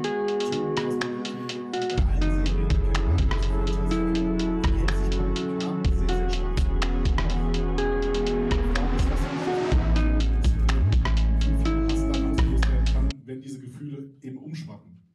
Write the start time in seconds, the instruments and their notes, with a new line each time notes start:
Already playing: ambient pad G#3 B3 F#4
0.04 clean electric guitar G#4, closed hi-hat
0.28 closed hi-hat
0.40 closed hi-hat
0.52 closed hi-hat
0.77 cross-stick, closed hi-hat
1.01 finger snap, closed hi-hat
1.25 closed hi-hat
1.49 closed hi-hat
1.73 clean electric guitar F#4, closed hi-hat
1.82 closed hi-hat
1.90 closed hi-hat
1.98 808-style bass F#1, ambient pad F#3 C#4 E4 G#4 A4, kick, closed hi-hat
2.21 clean electric guitar D#4, closed hi-hat
2.46 closed hi-hat
2.70 808-style bass F#1, kick, closed hi-hat
2.95 finger snap, closed hi-hat
3.06 808-style bass F#2
3.18 808-style bass F#1, kick, closed hi-hat
3.31 cross-stick
3.42 closed hi-hat
3.67 closed hi-hat
3.91 808-style bass E1, clean electric guitar E4, ambient pad F#4, closed hi-hat
4.15 closed hi-hat
4.39 closed hi-hat
4.64 808-style bass F#1, kick, cross-stick, closed hi-hat
4.88 finger snap, closed hi-hat
5.12 closed hi-hat
5.36 closed hi-hat
5.60 closed hi-hat
5.85 808-style bass E1, ambient pad E3 B3 F#4 G#4, kick, closed hi-hat, riser
6.09 clean electric guitar F#4, closed hi-hat
6.33 808-style bass D#1, closed hi-hat
6.57 808-style bass E1, kick, closed hi-hat
6.82 finger snap, closed hi-hat
7.05 808-style bass E1, kick, closed hi-hat
7.18 cross-stick
7.30 closed hi-hat
7.54 closed hi-hat
7.78 clean electric guitar G#4, closed hi-hat
8.02 closed hi-hat
8.14 closed hi-hat
8.27 closed hi-hat
8.51 808-style bass E1, kick, cross-stick, closed hi-hat
8.75 finger snap, closed hi-hat
8.99 808-style bass E1, kick, closed hi-hat
9.47 clean electric guitar F#4
9.71 808-style bass A1, ambient pad G#3 A3 C#4, kick, closed hi-hat
9.96 clean electric guitar D#4, closed hi-hat
10.20 closed hi-hat
10.44 808-style bass A1, kick, closed hi-hat
10.69 finger snap, closed hi-hat
10.81 808-style bass A2
10.92 808-style bass A1, kick, closed hi-hat
11.05 cross-stick
11.17 closed hi-hat
11.41 closed hi-hat
11.65 808-style bass G#1, clean electric guitar E4, closed hi-hat
11.89 closed hi-hat
12.14 closed hi-hat
12.38 808-style bass A1, kick, cross-stick, closed hi-hat
12.62 finger snap, closed hi-hat
12.86 closed hi-hat